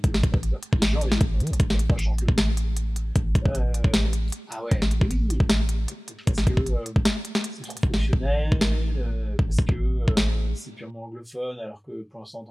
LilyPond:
<<
  \new Staff \with { instrumentName = "808-style bass" } { \clef bass \time 4/4 \key c \major \tempo 4 = 154 a,,8 a,,16 a,,8 r8 a,,4~ a,,16 a,,8 e16 a,,16 | a,,8. a,,4 a,,2~ a,,16 | a,,8 a,,16 a,,4 a,,4~ a,,16 r4 | a,,8. a,,4 a,,4~ a,,16 r4 |
a,,8 a,,16 a,,8 r8 a,,16 r2 | a,,8. a,,4 a,,2~ a,,16 | a,,8 a,,16 a,,4 a,,4~ a,,16 r4 | }
  \new DrumStaff \with { instrumentName = "Drums" } \drummode { \time 4/4 <hh bd>16 sn16 <hh bd>16 bd16 hh8 hh16 bd16 <hh sn>8 hh16 sn16 \tuplet 3/2 { <hh bd>16 r16 r16 hh16 hh16 hh16 } | <hh bd>16 sn16 hh16 bd16 hh8 hh16 bd16 <hh sn>8 hh8 hh8 hh8 | <hh bd>8 <hh bd>16 bd16 hh8 hh16 bd16 <hh sn>8 hh8 hh8 hh8 | <hh bd>16 sn16 hh16 bd16 hh8 hh16 bd16 <hh sn>8 hh8 hh8 hh8 |
<hh bd>16 sn16 <hh bd>16 bd16 hh8 hh16 bd16 <hh sn>8 hh16 sn16 \tuplet 3/2 { hh16 r16 r16 hh16 hh16 hh16 } | bd16 sn8 bd16 r8. bd16 sn4 r4 | bd8 bd16 bd16 r8. bd16 sn4 r4 | }
>>